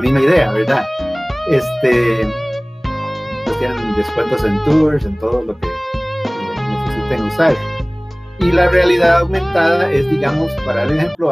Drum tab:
HH |xxxxxxxxx|xxxxxxxxx|xxxxxxxxx|xxxxxxxxx|
SD |--o-o-o--|--o---o--|--oo--o--|--oo--o--|
BD |oo--o--o-|o----o-oo|oo--o--o-|o----o-oo|